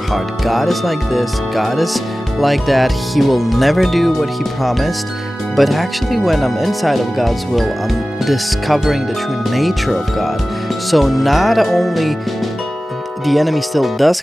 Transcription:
Already playing: upright piano F#4 G#4 E5 F#5
0.07 steel-string acoustic guitar A2 E3 F#3 A3 C#4 F#4, tine electric piano A2, upright piano A2 F#4 A4 E5, violin section A4 A5, glockenspiel C#6, kick, closed hi-hat
0.38 tine electric piano A2, upright piano F#4 A4 E5, kick, closed hi-hat
0.70 steel-string acoustic guitar F#3 A3 C#4 F#4, upright piano F#4 A4 E5, glockenspiel D#6, snare, closed hi-hat
1.01 tine electric piano A2, upright piano F#4 A4 E5, kick, closed hi-hat
1.32 tine electric piano A2, steel-string acoustic guitar F#3 A3 C#4 F#4, upright piano F#4 A4 E5, glockenspiel C#6, kick, closed hi-hat
1.64 steel-string acoustic guitar F#3 A3 C#4 F#4, tine electric piano A3, upright piano F#4 A4 D#5, closed hi-hat
1.95 tine electric piano A2, steel-string acoustic guitar F#3 A3 C#4 F#4, upright piano F#4 A4 E5, snare, closed hi-hat
2.26 tine electric piano A2, steel-string acoustic guitar F#3 A3 C#4 F#4, upright piano F#4 A4 E5, kick, closed hi-hat
2.58 tine electric piano B1, steel-string acoustic guitar B2 D#3 F#3 A3 D#4 F#4, violin section G#4 G#5, upright piano A4 B4 D#5, glockenspiel B5, kick, closed hi-hat
2.89 tine electric piano B1, upright piano A4 B4 D#5, kick, closed hi-hat
3.19 steel-string acoustic guitar F#3 A3 D#4 F#4, upright piano A4 B4 D#5, snare, closed hi-hat
3.52 tine electric piano B1, upright piano A4 B4 C#5, glockenspiel D#6, kick, closed hi-hat
3.82 tine electric piano B1, steel-string acoustic guitar F#3 A3 D#4 F#4, violin section F#4 F#5, upright piano A4 B4 D#5, glockenspiel D#6, kick, closed hi-hat
4.14 tine electric piano B2, steel-string acoustic guitar F#3 A3 D#4 F#4, upright piano A4 B4 D#5, closed hi-hat
4.45 tine electric piano B1, steel-string acoustic guitar F#3 A3 D#4 F#4, upright piano A4 B4 D#5, snare, closed hi-hat
4.77 tine electric piano G#2, steel-string acoustic guitar B3 D#4 F#4, upright piano G#4 B4 F#5, violin section B4 B5, glockenspiel G#6, kick, snare, open hi-hat
5.08 steel-string acoustic guitar G#3 B3 D#4 F#4, glockenspiel F#6, closed hi-hat
5.39 tine electric piano G#2, upright piano G#4 B4 F#5, closed hi-hat
5.70 steel-string acoustic guitar G#3 B3 D#4 F#4, upright piano G#4 B4 F#5, snare, closed hi-hat
6.01 tine electric piano G#2, upright piano G#4 B4 F#5, kick, closed hi-hat
6.32 tine electric piano G#2, steel-string acoustic guitar G#3 B3 D#4 F#4, upright piano G#4 B4 F#5, kick, closed hi-hat
6.64 tine electric piano G#3, steel-string acoustic guitar B3 D#4 F#4, upright piano G#4 B4 F#5, closed hi-hat
6.95 tine electric piano G#2, steel-string acoustic guitar G#3 B3 D#4 F#4, upright piano G#4 B4 F#5, snare, closed hi-hat
7.26 tine electric piano F#2, steel-string acoustic guitar B3 D#4 F#4, upright piano G#4 B4 F#5, kick, snare, open hi-hat
7.57 upright piano G#2 F#4 G#4 E5, tine electric piano G#2, steel-string acoustic guitar G#3 B3 E4 F#4, violin section G#4 G#5, glockenspiel G#6, kick, closed hi-hat
7.89 tine electric piano G#2, upright piano F#4 G#4 E5, kick, closed hi-hat
8.19 steel-string acoustic guitar G#3 B3 E4 F#4, upright piano F#4 G#4 E5, glockenspiel F#6, snare, closed hi-hat
8.52 tine electric piano G#2, upright piano F#4 G#4 E5, kick, closed hi-hat
8.82 tine electric piano G#2, steel-string acoustic guitar G#3 B3 E4 F#4, upright piano F#4 G#4 E5, glockenspiel F#6, kick, closed hi-hat
9.13 tine electric piano G#3, steel-string acoustic guitar B3 E4 F#4, upright piano F#4 G#4 E5, glockenspiel D#6, closed hi-hat
9.44 tine electric piano G#2, steel-string acoustic guitar G#3 B3 E4 F#4, upright piano F#4 G#4 E5, violin section F#4 F#5, snare, closed hi-hat
9.75 tine electric piano G#2, steel-string acoustic guitar B3 E4 F#4, upright piano F#4 G#4 E5, glockenspiel E6, kick, snare, open hi-hat
10.07 steel-string acoustic guitar A2 E3 F#3 A3 C#4 F#4, tine electric piano A2, upright piano A2 F#4 A4 E5, violin section E4 E5, glockenspiel E6, kick, closed hi-hat
10.39 tine electric piano A2, upright piano F#4 A4 E5, kick, closed hi-hat
10.69 steel-string acoustic guitar F#3 A3 C#4 F#4, upright piano F#4 A4 E5, glockenspiel E6, snare, closed hi-hat
11.01 tine electric piano A2, upright piano F#4 A4 E5, kick, closed hi-hat
11.32 tine electric piano A2, steel-string acoustic guitar F#3 A3 C#4 F#4, upright piano F#4 A4 E5, glockenspiel A6, kick, closed hi-hat
11.63 steel-string acoustic guitar F#3 A3 C#4 F#4, tine electric piano A3, upright piano F#4 A4 E5, closed hi-hat
11.93 tine electric piano A2, steel-string acoustic guitar F#3 A3 C#4 F#4, upright piano F#4 A4 E5, snare
12.25 tine electric piano A2, steel-string acoustic guitar F#3 A3 C#4 F#4, upright piano F#4 A4 E5, snare
12.42 snare
12.58 upright piano F#4 A4 B4 D#5, glockenspiel B5
12.89 upright piano F#4 A4 B4 D#5
13.20 upright piano F#4 A4 B4 F#5
13.51 upright piano F#4 A4 B4 D#5
13.82 upright piano F#4 A4 B4 D#5

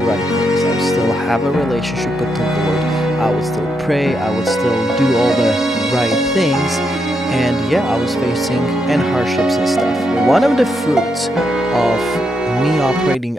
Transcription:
Already playing: grand piano F#2 C#4 F#4, cello C#3, ambient pad F#3 C#4 A#4, violin section A#4
0.30 grand piano A#3
0.71 grand piano F#4
1.14 grand piano C#4
1.54 grand piano B1, cello D#3, ambient pad D#4 B4, violin section B4
1.97 grand piano F#4
2.39 grand piano D#4
2.82 grand piano B3
3.23 grand piano F#4
3.66 grand piano D#4
4.06 grand piano F#2, ambient pad F#3 C#4 A#5, cello C#4, violin section C#5
4.47 grand piano C#4 B4
4.89 grand piano A#3 C#5
5.29 grand piano B3 D#5
5.72 grand piano A#3
6.12 grand piano C#3 C#5
6.49 ambient pad G#3 C#5, cello F4, grand piano G#4
6.53 grand piano F2
6.93 grand piano C#4, cello D#4
7.34 grand piano G#3, cello C#4
7.74 grand piano A#2, violin section B4
8.15 grand piano G#3, violin section A#4
8.55 grand piano F3, violin section G#4
8.96 grand piano F#2, ambient pad C#4 A#4, violin section F#4
9.38 grand piano C#4 D#5
9.76 grand piano A#3 F5
10.16 grand piano B3 F#5, violin section A#4
10.56 grand piano A#3
10.95 grand piano C#3 F5
11.35 grand piano B1 B4, ambient pad F#3 D#4 B4, cello D#4, violin section G#4
11.75 grand piano D#4, cello F4
12.15 grand piano F#3, cello F#4
12.55 grand piano G#3, violin section F#4
12.95 grand piano F#3

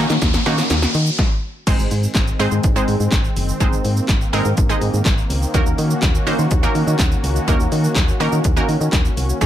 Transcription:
Already playing: analog synth pad D#3 A#3 C#4 F#4, synth pluck A#3 C#4 D#4 F#4, riser
0.10 fm bass D#3, snare, shaker
0.22 fm bass D#2, kick, snare, closed hi-hat, shaker
0.34 snare, shaker
0.46 fm bass D#3, synth pluck A#3 C#4 D#4 F#4, snare, open hi-hat, shaker
0.58 snare, shaker
0.70 fm bass D#2, snare, closed hi-hat, shaker
0.82 snare, shaker
0.94 fm bass D#3, open hi-hat, shaker
1.07 shaker
1.19 kick, snare
1.67 fm bass G#1, analog synth pad D#3 G#3 C4, synth pluck G#3 C4 D#4 G#4 C5, kick, closed hi-hat, crash, shaker
1.79 fm bass G#1, shaker
1.91 fm bass G#2, open hi-hat, shaker
2.03 shaker
2.14 fm bass G#1, kick, snare, clap, closed hi-hat, shaker
2.28 shaker
2.39 fm bass G#2, synth pluck G#3 C4 D#4 G#4 C5, open hi-hat, shaker
2.51 fm bass G#2, shaker
2.63 fm bass G#1, kick, closed hi-hat, shaker
2.76 synth pluck G#3 C4 D#4 G#4 C5, shaker
2.88 fm bass G#2, open hi-hat, shaker
3.00 fm bass G#2, shaker
3.11 fm bass G#1, kick, snare, clap, closed hi-hat, shaker
3.24 shaker
3.36 fm bass F#1, open hi-hat, shaker
3.49 shaker
3.60 fm bass G#1, synth pluck G#3 C4 D#4 G#4 C5, analog synth pad A#3, kick, closed hi-hat, shaker
3.73 fm bass G#1, shaker
3.85 fm bass G#2, open hi-hat, shaker
3.97 shaker
4.08 fm bass G#1, kick, snare, clap, closed hi-hat, shaker
4.21 shaker
4.33 fm bass G#2, synth pluck G#3 C4 D#4 G#4 A#4, open hi-hat, shaker
4.45 fm bass G#2, shaker
4.57 fm bass G#1, kick, closed hi-hat, shaker
4.69 synth pluck G#3 C4 D#4 G#4 D#5, shaker
4.81 fm bass G#2, open hi-hat, shaker
4.94 fm bass G#2, shaker
5.05 fm bass G#1, kick, snare, clap, closed hi-hat, shaker
5.18 shaker
5.30 fm bass C#2, open hi-hat, shaker
5.42 shaker
5.54 fm bass D#2, synth pluck A#3 C#4 D#4 F#4 A#4, analog synth pad C#4 F#4, kick, closed hi-hat, shaker
5.66 fm bass D#2, shaker
5.78 fm bass D#3, open hi-hat, shaker
5.90 shaker
6.02 fm bass D#2, kick, snare, clap, closed hi-hat, shaker
6.15 shaker
6.27 fm bass D#3, synth pluck A#3 C#4 D#4 F#4 C5, open hi-hat, shaker
6.39 fm bass D#3, shaker
6.51 fm bass D#2, kick, closed hi-hat, shaker
6.63 synth pluck A#3 C#4 D#4 F#4 A#4, shaker
6.75 fm bass D#3, open hi-hat, shaker
6.87 fm bass D#3, shaker
6.99 fm bass D#2, kick, snare, clap, closed hi-hat, shaker
7.12 shaker
7.23 fm bass C#2, open hi-hat, shaker
7.36 shaker
7.48 fm bass D#2, synth pluck A#3 C#4 D#4 F#4 A#4, kick, closed hi-hat, shaker
7.60 fm bass D#2, shaker
7.72 fm bass D#3, open hi-hat, shaker
7.84 shaker
7.95 fm bass D#2, kick, snare, clap, closed hi-hat, shaker
8.08 shaker
8.20 fm bass D#3, synth pluck A#3 C#4 D#4 F#4 A#4, open hi-hat, shaker
8.32 fm bass D#3, shaker
8.44 fm bass D#2, kick, closed hi-hat, shaker
8.56 synth pluck A#3 C#4 D#4 F#4 A#4, shaker
8.69 fm bass D#3, open hi-hat, shaker
8.81 fm bass D#3, shaker
8.92 fm bass D#2, kick, snare, clap, closed hi-hat, shaker
9.05 shaker
9.17 fm bass C2, open hi-hat, shaker
9.29 shaker
9.41 fm bass C#2, analog synth pad C#3 D#4 G#4, synth pluck G#3 C#4 D#4 G#4 C#5, kick, closed hi-hat, shaker

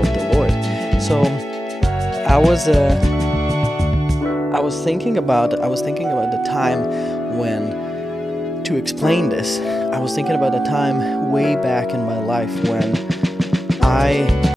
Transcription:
Already playing: fingered electric bass B1, tine electric piano A3 E4 G4 B4 C#5, violin section C#4 A4 E5
0.03 vibraphone E5, snare, shaker
0.19 closed hi-hat, shaker
0.32 fingered electric bass A1, vibraphone G5, kick, closed hi-hat, shaker
0.49 fingered electric bass A2, kick, snare, closed hi-hat, shaker
0.62 closed hi-hat, shaker
0.81 shaker
0.92 fingered electric bass G2, kick, closed hi-hat
1.08 fingered electric bass A2, closed hi-hat, shaker
1.23 snare, shaker
1.38 closed hi-hat, shaker
1.53 closed hi-hat
1.70 closed hi-hat, shaker
1.81 fingered electric bass F#1, tine electric piano F#3 F#4 A#4, violin section A#3 F#4 C#5, vibraphone F#5, kick, closed hi-hat, shaker
1.86 tine electric piano E5
1.99 closed hi-hat, shaker
2.12 vibraphone E5, closed hi-hat, shaker
2.29 fingered electric bass A#1, kick, closed hi-hat, shaker
2.44 snare, shaker
2.60 shaker
2.73 fingered electric bass F#1, vibraphone D5, kick, closed hi-hat, shaker
2.90 fingered electric bass F#2, kick, snare, closed hi-hat, shaker
3.02 fingered electric bass D2, tine electric piano D3 D4 F#4 D5, violin section D4 F#5 C#6, kick, snare, shaker
3.13 tine electric piano E5
3.20 snare, shaker
3.33 fingered electric bass D2, high tom
3.49 fingered electric bass D3, high tom, shaker
3.63 muted fingered electric bass stroke, mid tom, shaker
3.79 fingered electric bass D2, mid tom, shaker
3.93 fingered electric bass D3, floor tom
4.09 floor tom, shaker
4.21 tine electric piano D3 D4 E4 B4, analog synth pad D3 B3 E4 F#4
4.26 tine electric piano E5
4.30 tine electric piano F#4
5.44 vibraphone D5
6.04 vibraphone F#5
6.62 tine electric piano E3 E4 F#4 G#4, analog synth pad E3 D4 G#4, vibraphone E5
6.67 tine electric piano D5
9.01 tine electric piano A3 E4 G4 B4, analog synth pad A3 C#4 G4
9.06 tine electric piano C#5
9.64 vibraphone E5
9.94 vibraphone G5
10.24 vibraphone F#5
11.30 vibraphone E5
11.40 tine electric piano F#3 F#4 A#4, analog synth pad F#3 E4 A#4
11.44 tine electric piano C#5 E5
12.64 snare
12.80 snare
12.94 snare
13.10 snare
13.23 snare
13.40 snare
13.53 snare
13.69 snare
13.80 fingered electric bass B1, analog synth pad A3 B3 D4, tine electric piano B3 F#4 A4 C#5, violin section D4 B4 F#5, kick, closed hi-hat, shaker
13.85 tine electric piano D5
13.99 closed hi-hat, shaker
14.12 closed hi-hat, shaker
14.29 fingered electric bass C#2, kick, closed hi-hat, shaker
14.43 vibraphone F#5, snare, closed hi-hat, shaker

